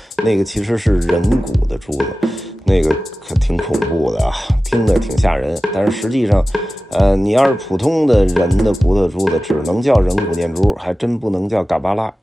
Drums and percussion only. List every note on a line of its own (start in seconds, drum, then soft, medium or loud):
0.11 shaker soft
0.19 cross-stick medium
0.56 shaker soft
0.86 kick medium
1.02 shaker soft
1.09 cross-stick loud
1.24 kick medium
1.24 shaker soft
1.32 low bongo medium
1.32 shaker soft
1.47 shaker medium
1.55 kick loud
1.92 shaker medium
2.00 cross-stick medium
2.23 low bongo medium
2.38 shaker soft
2.68 kick medium
2.83 shaker medium
2.91 cross-stick medium
3.06 shaker soft
3.13 shaker soft
3.28 shaker medium
3.36 kick loud
3.59 cross-stick medium
3.74 low bongo soft
3.74 shaker medium
3.82 cross-stick loud
4.19 kick medium
4.19 shaker medium
4.50 kick loud
4.65 shaker medium
4.73 cross-stick medium
4.87 kick medium
4.87 shaker soft
4.96 low bongo medium
4.96 shaker soft
5.11 shaker medium
5.18 kick loud
5.56 shaker medium
5.64 cross-stick loud
5.87 low bongo medium
6.02 shaker medium
6.32 kick loud
6.47 shaker medium
6.55 cross-stick loud
6.70 shaker soft
6.77 shaker soft
6.92 shaker medium
7.00 kick loud
7.38 shaker medium
7.45 cross-stick loud
7.83 shaker medium
8.13 kick loud
8.29 shaker medium
8.36 cross-stick loud
8.51 kick loud
8.51 shaker soft
8.59 low bongo medium
8.59 shaker soft
8.74 shaker medium
8.81 kick loud
9.20 shaker medium
9.27 cross-stick loud
9.50 low bongo medium
9.65 shaker medium
9.95 kick loud
10.10 shaker medium
10.18 cross-stick loud
10.33 shaker soft
10.41 shaker soft
10.56 shaker medium
10.63 kick loud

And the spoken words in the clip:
那个其实是人骨的珠子，那个可挺恐怖的啊，听着挺吓人。但是实际上，呃，你要是普通的人的骨头珠子，只能叫人骨念珠，还真不能叫嘎巴拉。